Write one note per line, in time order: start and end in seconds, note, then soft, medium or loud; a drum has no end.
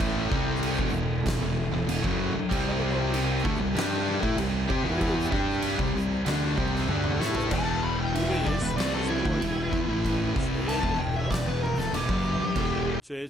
0.00 0.27 A1 medium
0.00 0.30 A2 medium
0.00 0.30 E3 medium
0.00 0.31 A3 loud
0.00 2.46 E4 medium
0.00 2.47 A4 medium
0.00 7.49 G5 medium
0.00 kick loud
0.00 crash medium
0.31 0.75 C2 medium
0.31 0.77 C3 loud
0.31 0.78 G3 loud
0.31 0.78 C4 loud
0.31 kick loud
0.63 crash medium
0.78 0.93 E1 loud
0.78 0.92 E2 medium
0.78 0.92 B2 loud
0.78 kick loud
0.93 1.23 E1 medium
0.93 1.19 E2 medium
0.93 1.19 B2 medium
1.26 1.40 E1 medium
1.26 1.41 E2 medium
1.26 1.41 B2 medium
1.26 kick loud
1.26 snare loud
1.26 crash medium
1.39 1.70 E1 medium
1.39 1.67 E2 medium
1.39 1.65 B2 medium
1.43 1.67 B2 medium
1.72 1.87 E1 medium
1.72 1.88 E2 medium
1.72 1.89 B2 medium
1.88 2.02 E1 medium
1.88 2.05 E2 medium
1.88 2.05 B2 medium
1.88 crash medium
2.02 2.33 F#1 loud
2.02 2.33 F#2 loud
2.02 2.33 C#3 medium
2.02 2.33 F#3 loud
2.02 kick loud
2.06 2.35 F#2 loud
2.06 2.36 C#3 loud
2.06 2.36 F#3 loud
2.35 muted fingered electric bass stroke soft
2.35 muted distorted electric guitar stroke medium
2.51 3.41 C2 medium
2.51 3.44 C3 medium
2.51 7.49 C3 medium
2.51 3.44 G3 loud
2.51 3.45 C4 loud
2.51 7.49 G4 medium
2.51 kick loud
2.51 crash medium
3.14 crash medium
3.45 3.57 D2 medium
3.45 3.60 D3 medium
3.45 3.60 A3 loud
3.45 kick loud
3.58 3.73 C2 medium
3.58 3.77 C3 medium
3.58 3.76 G3 medium
3.74 4.18 G2 loud
3.74 4.23 G3 loud
3.74 crash medium
3.78 4.23 D4 loud
3.78 4.23 G4 loud
3.78 snare loud
4.23 4.36 A2 loud
4.23 4.38 A3 medium
4.23 4.38 E4 loud
4.23 kick loud
4.36 4.66 C2 medium
4.36 4.62 C3 medium
4.36 crash medium
4.40 4.65 C3 medium
4.40 4.65 G3 medium
4.69 4.83 C3 loud
4.69 4.85 C4 loud
4.69 4.85 G4 loud
4.69 kick loud
4.83 5.28 E2 medium
4.83 5.31 E3 medium
4.83 5.30 B3 medium
4.83 5.31 E4 medium
4.83 5.31 E4 loud
4.88 5.33 E3 medium
4.88 5.33 B3 medium
4.88 5.34 E4 loud
5.01 kick loud
5.01 crash medium
5.32 5.76 G2 medium
5.32 5.79 G3 medium
5.32 5.80 D4 loud
5.32 5.80 G4 loud
5.32 kick loud
5.62 crash medium
5.77 5.94 C2 loud
5.77 5.93 C3 medium
5.77 kick loud
5.82 5.95 C3 medium
5.82 5.96 G3 loud
5.96 6.25 C2 medium
5.96 6.21 C3 medium
5.96 6.21 G3 medium
6.26 6.56 D2 medium
6.26 6.57 D3 loud
6.26 6.58 A3 loud
6.26 6.58 D4 loud
6.26 snare loud
6.26 crash medium
6.58 6.87 C2 loud
6.58 6.88 C3 medium
6.58 6.89 G3 loud
6.58 6.89 C4 loud
6.58 kick loud
6.76 snare soft
6.88 7.18 D2 loud
6.88 7.19 D3 medium
6.88 7.19 A3 medium
6.88 7.20 D4 loud
6.88 high tom medium
7.04 mid tom medium
7.20 7.49 A2 loud
7.20 7.51 A3 medium
7.20 7.51 E4 loud
7.20 7.51 A4 loud
7.20 snare medium
7.35 floor tom medium
7.51 8.42 E1 medium
7.51 8.45 E2 medium
7.51 8.45 B2 medium
7.51 8.46 E3 loud
7.51 12.52 B4 medium
7.51 13.00 E5 medium
7.51 13.00 G5 medium
7.51 7.83 A5 loud
7.51 kick loud
7.51 crash loud
7.51 crash medium
7.84 7.99 B5 medium
7.99 8.15 G5 medium
8.15 8.29 E5 medium
8.15 crash medium
8.30 8.45 G5 medium
8.46 8.61 F#1 medium
8.46 8.61 F#2 medium
8.46 8.61 C#3 loud
8.46 8.62 D5 loud
8.46 kick loud
8.62 8.77 E1 medium
8.62 8.78 E2 medium
8.62 8.76 B2 medium
8.62 8.76 B4 medium
8.76 9.21 C2 medium
8.76 9.23 C3 loud
8.76 9.24 G3 loud
8.76 9.24 C4 loud
8.76 8.92 D5 medium
8.76 crash medium
8.80 snare loud
8.94 9.09 A4 medium
9.08 10.30 E4 medium
9.25 9.40 D2 medium
9.25 9.40 D3 medium
9.25 9.40 A3 loud
9.25 kick loud
9.41 9.70 E1 medium
9.41 9.66 E2 medium
9.41 9.66 B2 medium
9.41 crash medium
9.71 9.87 E2 loud
9.71 9.87 E3 loud
9.71 9.87 B3 loud
9.71 kick loud
9.87 10.32 A1 medium
9.87 10.35 A2 medium
9.87 10.35 E3 medium
9.87 10.35 A3 loud
10.05 kick medium
10.05 crash medium
10.35 10.79 C2 medium
10.35 10.81 C3 medium
10.35 10.82 G3 loud
10.35 10.83 C4 loud
10.35 kick loud
10.68 10.98 A5 loud
10.68 crash medium
10.83 10.97 E1 medium
10.83 10.97 E2 loud
10.83 10.98 B2 medium
10.83 kick loud
10.98 11.27 E1 medium
10.98 11.24 E2 medium
10.98 11.24 B2 medium
10.98 11.14 G5 loud
11.16 11.30 E5 medium
11.30 11.43 E1 medium
11.30 11.46 E2 medium
11.30 11.46 B2 medium
11.30 11.46 D5 medium
11.30 kick loud
11.30 crash medium
11.34 snare loud
11.44 11.74 E1 medium
11.44 11.61 B4 medium
11.48 11.72 E2 medium
11.48 11.72 B2 medium
11.63 11.78 A#4 medium
11.76 11.91 E1 medium
11.76 11.93 E2 medium
11.76 11.94 B2 medium
11.76 11.92 A4 medium
11.76 snare soft
11.93 12.07 E1 medium
11.93 12.09 E2 medium
11.93 12.09 B2 medium
11.93 13.00 G4 medium
11.93 crash medium
12.08 12.37 F#1 medium
12.08 12.40 F#2 medium
12.08 12.40 C#3 loud
12.08 12.41 F#3 loud
12.08 kick loud
12.41 muted fingered electric bass stroke soft
12.41 muted distorted electric guitar stroke medium
12.55 13.00 E1 medium
12.55 13.00 E2 medium
12.55 13.00 B2 loud
12.55 13.00 E3 loud
12.55 13.00 A4 medium
12.55 kick loud
12.55 crash medium